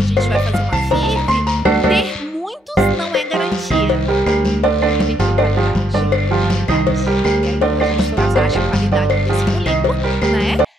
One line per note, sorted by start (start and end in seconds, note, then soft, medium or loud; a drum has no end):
0.00 0.67 G1 medium
0.16 0.33 A3 medium
0.16 0.33 A#3 soft
0.16 0.34 F4 medium
0.16 cowbell loud
0.16 long guiro medium
0.16 claves medium
0.35 0.53 D5 medium
0.35 high conga soft
0.54 0.72 F5 medium
0.54 cowbell medium
0.54 high conga loud
0.54 short guiro medium
0.72 1.24 C2 medium
0.72 0.91 A5 medium
0.72 cowbell medium
0.72 low conga medium
0.72 short guiro medium
0.72 claves medium
0.91 1.62 A#3 medium
0.91 1.62 D4 medium
0.91 1.62 D#4 medium
0.91 1.03 A#5 loud
0.91 cowbell loud
0.91 high conga soft
0.91 low conga medium
0.91 long guiro medium
1.03 1.15 A5 medium
1.10 high conga soft
1.16 1.28 A#5 medium
1.28 1.63 D2 loud
1.28 1.46 C6 loud
1.28 cowbell medium
1.28 high conga soft
1.28 short guiro medium
1.28 claves medium
1.47 1.65 A#5 loud
1.47 cowbell medium
1.47 short guiro medium
1.65 1.79 D2 loud
1.65 1.77 D4 loud
1.65 1.77 F#4 loud
1.65 1.77 A4 loud
1.65 cowbell loud
1.65 high conga loud
1.65 long guiro loud
1.65 claves loud
1.84 1.98 D2 loud
1.84 1.96 D4 loud
1.84 1.96 F#4 loud
1.84 1.96 A4 loud
1.84 cowbell loud
1.84 high conga loud
1.84 long guiro medium
1.84 claves medium
2.77 2.91 G1 medium
2.77 2.89 D4 medium
2.77 2.89 F4 loud
2.77 2.89 G4 loud
2.77 cowbell loud
2.77 high conga loud
2.77 long guiro medium
2.77 claves loud
3.14 cowbell loud
3.14 high conga soft
3.14 long guiro medium
3.14 claves medium
3.33 3.64 F3 medium
3.33 3.64 F4 medium
3.33 3.64 G4 medium
3.33 high conga soft
3.52 cowbell medium
3.52 high conga medium
3.52 short guiro medium
3.70 4.22 C2 medium
3.70 4.01 D#3 medium
3.70 4.01 D#4 medium
3.70 4.01 D#5 medium
3.70 cowbell medium
3.70 low conga medium
3.70 short guiro medium
3.70 claves medium
3.89 cowbell loud
3.89 high conga soft
3.89 long guiro medium
4.08 4.23 G3 medium
4.08 4.23 G4 medium
4.08 4.24 A#4 medium
4.08 high conga soft
4.26 5.13 D2 loud
4.26 4.57 G3 medium
4.26 4.57 G4 medium
4.26 4.57 A#4 medium
4.26 cowbell medium
4.26 high conga soft
4.26 short guiro medium
4.26 claves medium
4.45 cowbell medium
4.45 high conga medium
4.45 short guiro medium
4.64 4.79 D3 medium
4.64 4.79 D4 medium
4.64 4.79 D5 medium
4.64 cowbell loud
4.64 long guiro medium
4.82 5.13 D3 medium
4.82 5.13 D4 medium
4.82 5.13 D5 medium
4.82 high conga soft
4.82 claves medium
5.00 cowbell medium
5.00 high conga loud
5.00 short guiro medium
5.19 5.71 G1 medium
5.19 5.35 F3 medium
5.19 5.35 F4 medium
5.19 5.35 G4 medium
5.19 cowbell medium
5.19 high conga soft
5.19 short guiro medium
5.38 5.53 D3 medium
5.38 5.53 D4 medium
5.38 5.54 D5 medium
5.38 cowbell medium
5.38 high conga soft
5.38 long guiro medium
5.38 claves medium
5.57 5.87 F3 medium
5.57 5.88 F4 medium
5.57 5.88 G4 medium
5.57 high conga soft
5.75 6.62 G1 loud
5.75 cowbell medium
5.75 high conga medium
5.75 short guiro medium
5.94 6.25 D3 medium
5.94 6.25 D4 medium
5.94 6.25 D5 medium
5.94 cowbell medium
5.94 high conga medium
5.94 short guiro medium
6.12 cowbell loud
6.12 long guiro medium
6.12 claves medium
6.31 6.62 F3 medium
6.31 6.62 F4 medium
6.31 6.62 G4 medium
6.31 high conga soft
6.50 cowbell medium
6.50 high conga loud
6.50 short guiro medium
6.68 7.20 C2 medium
6.68 6.99 D#3 medium
6.68 6.99 D#4 loud
6.68 7.00 D#5 medium
6.68 cowbell medium
6.68 low conga medium
6.68 short guiro medium
6.68 claves medium
6.86 cowbell loud
6.86 high conga soft
6.86 low conga medium
6.86 long guiro medium
7.06 7.21 G3 medium
7.06 7.21 G4 medium
7.06 7.22 A#4 medium
7.06 high conga soft
7.24 8.11 D2 loud
7.24 7.55 G3 medium
7.24 7.55 G4 medium
7.24 7.55 A#4 medium
7.24 cowbell medium
7.24 high conga soft
7.24 short guiro medium
7.24 claves medium
7.43 cowbell medium
7.43 short guiro medium
7.61 7.77 D3 medium
7.61 7.77 D4 medium
7.61 7.77 D5 medium
7.61 cowbell loud
7.61 high conga soft
7.61 long guiro medium
7.80 8.11 D3 medium
7.80 8.11 D4 medium
7.80 8.11 D5 medium
7.80 high conga soft
7.80 claves medium
7.98 cowbell medium
7.98 high conga loud
7.98 short guiro medium
8.17 8.52 G1 medium
8.17 8.33 F3 medium
8.17 8.33 F4 medium
8.17 8.33 G4 medium
8.17 cowbell medium
8.17 high conga soft
8.17 short guiro medium
8.36 8.51 D3 medium
8.36 8.52 D4 medium
8.36 8.52 D5 medium
8.36 cowbell loud
8.36 high conga soft
8.36 long guiro medium
8.36 claves medium
8.54 8.72 F1 medium
8.54 8.85 F3 medium
8.54 8.86 F4 medium
8.54 8.86 G4 medium
8.54 high conga soft
8.73 9.60 G1 medium
8.73 cowbell medium
8.73 high conga medium
8.73 short guiro medium
8.92 9.22 D3 medium
8.92 9.23 D4 medium
8.92 9.23 D5 medium
8.92 cowbell medium
8.92 high conga medium
8.92 short guiro medium
9.10 cowbell loud
9.10 high conga soft
9.10 long guiro medium
9.10 claves medium
9.29 9.60 F3 medium
9.29 9.60 F4 medium
9.29 9.60 G4 medium
9.29 high conga soft
9.47 cowbell medium
9.47 high conga loud
9.47 short guiro medium
9.66 10.18 C2 medium
9.66 9.97 D#3 medium
9.66 9.97 D#4 medium
9.66 9.97 D#5 medium
9.66 cowbell medium
9.66 low conga medium
9.66 short guiro medium
9.66 claves medium
9.85 cowbell loud
9.85 high conga soft
9.85 long guiro medium
10.03 10.19 G3 medium
10.03 10.19 G4 medium
10.03 10.19 A#4 medium
10.03 high conga soft
10.22 10.65 D2 loud
10.22 10.53 G3 medium
10.22 10.53 G4 medium
10.22 10.53 A#4 medium
10.22 cowbell medium
10.22 high conga soft
10.22 short guiro medium
10.22 claves medium
10.40 cowbell medium
10.40 high conga medium
10.40 short guiro medium
10.59 10.65 D3 medium
10.59 10.65 D4 medium
10.59 10.65 D5 medium
10.59 cowbell loud
10.59 long guiro medium